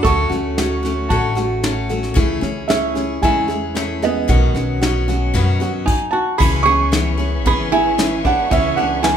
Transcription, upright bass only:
0, 0, Header, 1, 2, 480
1, 0, Start_track
1, 0, Tempo, 528634
1, 40, Time_signature, 4, 2, 24, 8
1, 8317, End_track
2, 0, Start_track
2, 0, Title_t, "Upright bass"
2, 0, Program_c, 0, 32
2, 41, Note_on_c, 0, 38, 89
2, 267, Note_off_c, 0, 38, 0
2, 272, Note_on_c, 0, 38, 78
2, 964, Note_off_c, 0, 38, 0
2, 999, Note_on_c, 0, 33, 83
2, 1929, Note_off_c, 0, 33, 0
2, 1969, Note_on_c, 0, 37, 97
2, 2197, Note_off_c, 0, 37, 0
2, 2201, Note_on_c, 0, 37, 85
2, 2890, Note_off_c, 0, 37, 0
2, 2933, Note_on_c, 0, 40, 84
2, 3857, Note_off_c, 0, 40, 0
2, 3894, Note_on_c, 0, 35, 99
2, 4119, Note_off_c, 0, 35, 0
2, 4125, Note_on_c, 0, 35, 82
2, 4813, Note_off_c, 0, 35, 0
2, 4859, Note_on_c, 0, 42, 85
2, 5312, Note_off_c, 0, 42, 0
2, 5816, Note_on_c, 0, 37, 92
2, 6777, Note_off_c, 0, 37, 0
2, 6777, Note_on_c, 0, 32, 93
2, 7692, Note_off_c, 0, 32, 0
2, 7727, Note_on_c, 0, 37, 91
2, 8317, Note_off_c, 0, 37, 0
2, 8317, End_track
0, 0, End_of_file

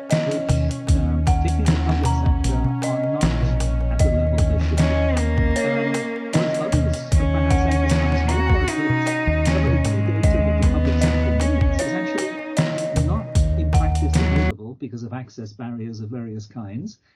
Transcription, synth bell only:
0, 0, Header, 1, 2, 480
1, 0, Start_track
1, 0, Key_signature, -6, "minor"
1, 0, Tempo, 779221
1, 543, Time_signature, 4, 2, 24, 8
1, 8936, End_track
2, 0, Start_track
2, 0, Title_t, "Synth bell"
2, 0, Program_c, 0, 98
2, 0, Control_c, 0, 64, 127
2, 0, Note_on_c, 0, 73, 73
2, 0, Note_on_c, 0, 75, 69
2, 65, Note_off_c, 0, 75, 0
2, 65, Note_on_c, 0, 75, 72
2, 762, Note_off_c, 0, 75, 0
2, 784, Note_on_c, 0, 78, 72
2, 1013, Note_off_c, 0, 78, 0
2, 1267, Note_on_c, 0, 82, 73
2, 1494, Note_off_c, 0, 82, 0
2, 1748, Note_on_c, 0, 75, 70
2, 2443, Note_off_c, 0, 75, 0
2, 2466, Note_on_c, 0, 75, 72
2, 2471, Control_c, 0, 64, 0
2, 2474, Note_off_c, 0, 73, 0
2, 2568, Control_c, 0, 64, 127
2, 2922, Note_off_c, 0, 75, 0
2, 2946, Note_on_c, 0, 75, 70
2, 3402, Note_off_c, 0, 75, 0
2, 3426, Note_on_c, 0, 73, 79
2, 3882, Note_off_c, 0, 73, 0
2, 3905, Note_on_c, 0, 75, 72
2, 4602, Note_off_c, 0, 75, 0
2, 4623, Note_on_c, 0, 78, 75
2, 4852, Note_off_c, 0, 78, 0
2, 5102, Note_on_c, 0, 82, 73
2, 5332, Note_off_c, 0, 82, 0
2, 5589, Note_on_c, 0, 75, 72
2, 6284, Note_off_c, 0, 75, 0
2, 6306, Note_on_c, 0, 75, 77
2, 6312, Control_c, 0, 64, 0
2, 6433, Control_c, 0, 64, 127
2, 6762, Note_off_c, 0, 75, 0
2, 6783, Note_on_c, 0, 75, 71
2, 7241, Note_off_c, 0, 75, 0
2, 7264, Note_on_c, 0, 73, 74
2, 7721, Note_off_c, 0, 73, 0
2, 7742, Note_on_c, 0, 75, 69
2, 8440, Note_off_c, 0, 75, 0
2, 8464, Note_on_c, 0, 78, 70
2, 8692, Note_off_c, 0, 78, 0
2, 8936, End_track
0, 0, End_of_file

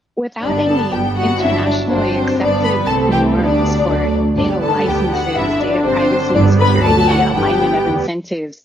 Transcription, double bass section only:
0, 0, Header, 1, 2, 480
1, 0, Start_track
1, 0, Key_signature, 1, "major"
1, 0, Tempo, 494234
1, 416, Time_signature, 2, 2, 24, 8
1, 6644, Tempo, 513259
1, 7799, End_track
2, 0, Start_track
2, 0, Title_t, "Double bass section"
2, 0, Program_c, 0, 48
2, 408, Note_on_c, 0, 31, 43
2, 840, Note_off_c, 0, 31, 0
2, 897, Note_on_c, 0, 31, 40
2, 1316, Note_off_c, 0, 31, 0
2, 1364, Note_on_c, 0, 31, 47
2, 1784, Note_off_c, 0, 31, 0
2, 1843, Note_on_c, 0, 31, 45
2, 2261, Note_off_c, 0, 31, 0
2, 2311, Note_on_c, 0, 31, 47
2, 2750, Note_off_c, 0, 31, 0
2, 2782, Note_on_c, 0, 36, 49
2, 3258, Note_off_c, 0, 36, 0
2, 3268, Note_on_c, 0, 38, 44
2, 3748, Note_off_c, 0, 38, 0
2, 3760, Note_on_c, 0, 38, 44
2, 4046, Note_off_c, 0, 38, 0
2, 4246, Note_on_c, 0, 31, 45
2, 4631, Note_off_c, 0, 31, 0
2, 4739, Note_on_c, 0, 38, 44
2, 5114, Note_off_c, 0, 38, 0
2, 5216, Note_on_c, 0, 31, 49
2, 5589, Note_off_c, 0, 31, 0
2, 5691, Note_on_c, 0, 31, 53
2, 6067, Note_off_c, 0, 31, 0
2, 6169, Note_on_c, 0, 31, 68
2, 6546, Note_off_c, 0, 31, 0
2, 6644, Note_on_c, 0, 38, 62
2, 7017, Note_off_c, 0, 38, 0
2, 7116, Note_on_c, 0, 31, 55
2, 7499, Note_off_c, 0, 31, 0
2, 7600, Note_on_c, 0, 38, 39
2, 7799, Note_off_c, 0, 38, 0
2, 7799, End_track
0, 0, End_of_file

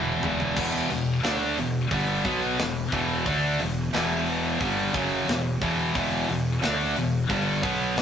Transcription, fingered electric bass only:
0, 0, Header, 1, 2, 480
1, 0, Start_track
1, 0, Key_signature, 1, "minor"
1, 0, Tempo, 674157
1, 399, Time_signature, 4, 2, 24, 8
1, 5705, End_track
2, 0, Start_track
2, 0, Title_t, "Fingered electric bass"
2, 0, Program_c, 0, 33
2, 0, Note_on_c, 0, 28, 111
2, 135, Note_off_c, 0, 28, 0
2, 160, Note_on_c, 0, 28, 85
2, 377, Note_off_c, 0, 28, 0
2, 404, Note_on_c, 0, 28, 91
2, 624, Note_off_c, 0, 28, 0
2, 640, Note_on_c, 0, 28, 85
2, 862, Note_off_c, 0, 28, 0
2, 878, Note_on_c, 0, 38, 92
2, 1101, Note_off_c, 0, 38, 0
2, 1120, Note_on_c, 0, 28, 73
2, 1342, Note_off_c, 0, 28, 0
2, 1359, Note_on_c, 0, 31, 86
2, 1582, Note_off_c, 0, 31, 0
2, 1599, Note_on_c, 0, 35, 92
2, 1822, Note_off_c, 0, 35, 0
2, 1842, Note_on_c, 0, 28, 83
2, 2063, Note_off_c, 0, 28, 0
2, 2080, Note_on_c, 0, 28, 91
2, 2302, Note_off_c, 0, 28, 0
2, 2321, Note_on_c, 0, 38, 88
2, 2543, Note_off_c, 0, 38, 0
2, 2563, Note_on_c, 0, 28, 86
2, 2784, Note_off_c, 0, 28, 0
2, 2809, Note_on_c, 0, 28, 102
2, 3255, Note_off_c, 0, 28, 0
2, 3278, Note_on_c, 0, 31, 88
2, 3501, Note_off_c, 0, 31, 0
2, 3519, Note_on_c, 0, 30, 99
2, 3742, Note_off_c, 0, 30, 0
2, 3759, Note_on_c, 0, 28, 92
2, 3982, Note_off_c, 0, 28, 0
2, 4000, Note_on_c, 0, 28, 86
2, 4222, Note_off_c, 0, 28, 0
2, 4239, Note_on_c, 0, 28, 86
2, 4462, Note_off_c, 0, 28, 0
2, 4483, Note_on_c, 0, 28, 88
2, 4704, Note_off_c, 0, 28, 0
2, 4719, Note_on_c, 0, 38, 101
2, 4942, Note_off_c, 0, 38, 0
2, 4958, Note_on_c, 0, 28, 70
2, 5181, Note_off_c, 0, 28, 0
2, 5198, Note_on_c, 0, 31, 98
2, 5421, Note_off_c, 0, 31, 0
2, 5436, Note_on_c, 0, 35, 84
2, 5660, Note_off_c, 0, 35, 0
2, 5667, Note_on_c, 0, 28, 94
2, 5705, Note_off_c, 0, 28, 0
2, 5705, End_track
0, 0, End_of_file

